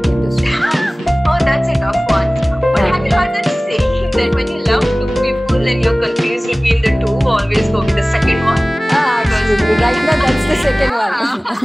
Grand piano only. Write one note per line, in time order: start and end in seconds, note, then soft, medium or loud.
0.00 0.35 A#4 medium
0.04 1.03 A#3 medium
0.04 1.03 D4 soft
0.04 1.03 F4 medium
1.06 1.38 F5 medium
1.40 1.87 G3 medium
1.40 1.88 C4 soft
1.40 1.88 E4 medium
1.40 1.96 E5 medium
1.94 2.09 F5 medium
2.08 2.56 A#3 medium
2.08 2.56 D4 soft
2.08 2.56 E4 medium
2.08 2.64 E5 loud
2.63 2.77 C5 loud
2.77 3.76 E3 medium
2.77 3.75 G3 medium
2.77 3.75 A3 soft
2.77 2.85 D5 medium
3.12 3.46 F5 loud
3.46 3.81 D5 medium
3.81 4.15 C5 medium
4.14 4.78 G3 medium
4.14 4.79 D4 soft
4.14 4.79 F4 medium
4.14 4.69 A#4 medium
4.68 4.83 A4 medium
4.81 5.29 G#3 medium
4.81 5.29 B3 medium
4.81 5.29 F4 medium
4.81 5.17 B4 medium
5.16 5.86 C5 medium
5.49 6.48 A#3 medium
5.49 6.48 D4 soft
5.49 6.18 F4 medium
5.85 6.19 A#4 medium
6.20 6.50 F4 medium
6.85 7.33 G3 medium
6.85 7.33 C4 medium
6.85 7.34 E4 medium
7.55 8.19 G3 medium
7.55 8.19 A3 medium
7.55 8.20 E4 medium
8.22 9.56 F3 medium
8.22 8.30 G#3 soft
8.22 9.57 C4 medium
8.22 9.57 E4 medium
8.22 9.57 G4 medium
8.29 9.60 A3 medium
9.59 10.25 F3 medium
9.59 10.27 A#3 medium
9.59 10.26 D4 medium
9.59 10.27 D#4 medium
9.59 10.26 G4 medium
10.27 10.90 F3 medium
10.27 10.90 G#3 medium
10.27 10.90 B3 medium
10.27 10.90 D4 medium
10.27 10.90 G4 medium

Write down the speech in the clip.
industry? oh that's a tough one. But Yeah. have you heard that saying that when you love two people and you're confused between the two always go with the second one ah, Because- absolutely. Right now, that's the second one.